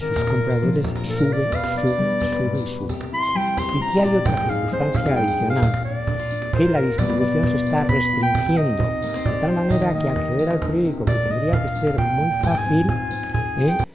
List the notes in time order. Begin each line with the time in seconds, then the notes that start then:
Already playing: G#2 D#3 G#3 C4 D#4 A#4
0.05 tambourine
0.16 A#2 F4, cajon bass, cajon slap, tambourine
0.27 cajon slap, tambourine
0.41 F4
0.50 tambourine
0.62 F3 D4
0.73 tambourine
0.84 G4, cajon bass, cajon slap
0.96 A#4, cajon slap
1.07 A#2 A#4
1.18 cajon slap, tambourine
1.32 D5
1.52 B2 B4 F5, cajon bass, cajon slap, tambourine
1.63 cajon slap, tambourine
1.75 D4 D5
1.86 tambourine
1.98 G3 B3
2.09 tambourine
2.20 B4, cajon bass, cajon slap, tambourine
2.32 cajon slap
2.43 G#2
2.55 cajon slap, tambourine
2.66 B2
2.89 C3 G4, cajon bass, cajon slap, tambourine
3.01 cajon slap, tambourine
3.13 E4 C6
3.23 tambourine
3.35 G3 C4 G5
3.46 tambourine
3.57 G4 C6, cajon bass, cajon slap, tambourine
3.69 cajon slap
3.81 C3 A#5
3.91 cajon slap, tambourine
4.04 A#2 D5
4.25 G#2 G#3 C4 D#4 G5, cajon bass, tambourine
4.30 G#4
4.37 cajon slap
4.49 D#4 F5, tambourine
4.60 cajon slap
4.72 G#3 C4 C5
4.83 cajon slap
4.93 G#4 F5, cajon bass, tambourine
5.06 cajon slap
5.16 G2 G5
5.28 cajon slap, tambourine
5.40 G#2, tambourine
5.50 F5, tambourine
5.62 A#2, cajon bass, tambourine
5.74 cajon slap
5.85 D4 D5
6.07 D4, cajon bass
6.19 F4, cajon slap
6.31 D4, tambourine
6.42 cajon slap
6.53 A#4 C5, cajon bass
6.76 F4 A#4
6.87 cajon slap
6.98 B2 G3 B3 F4 B4 D5, cajon bass, tambourine
7.10 cajon slap
7.20 B3 D5
7.43 F4, cajon bass
7.55 cajon slap
7.67 B3, tambourine
7.78 cajon slap
7.89 B4 B5, cajon bass
8.13 F4
8.23 G5, cajon slap
8.35 C3, cajon bass, tambourine
8.46 cajon slap
8.57 C4 D#5
8.80 D#4, cajon bass
8.91 cajon slap
9.02 A#3, tambourine
9.14 C4, cajon slap
9.25 G4 D5, cajon bass
9.48 D#4 C5
9.59 cajon slap
9.70 D#3 D#5, cajon bass, tambourine
9.82 cajon slap
9.94 A#3 D#5, cajon slap
10.04 cajon slap
10.16 D#4, cajon bass, cajon slap
10.39 A#3, tambourine
10.50 cajon slap
10.62 D3, cajon bass, cajon slap, tambourine
10.84 C3, cajon slap, tambourine
11.07 A#2 D5, cajon bass, tambourine
11.30 D4 D#5
11.53 F4 F5, cajon bass
11.65 cajon slap
11.75 D4, tambourine
11.87 cajon slap
11.98 C3 G5, cajon bass
12.20 A#2
12.32 cajon slap
12.43 G#2 G#5, cajon bass, tambourine
12.51 G5
12.55 G#5, cajon slap
12.66 C4
12.89 F4 G#5, cajon bass
13.00 cajon slap
13.11 C4, tambourine
13.23 cajon slap
13.34 G#4 G#5, cajon bass
13.58 F4
13.68 G5, cajon slap
13.79 C3, cajon bass, tambourine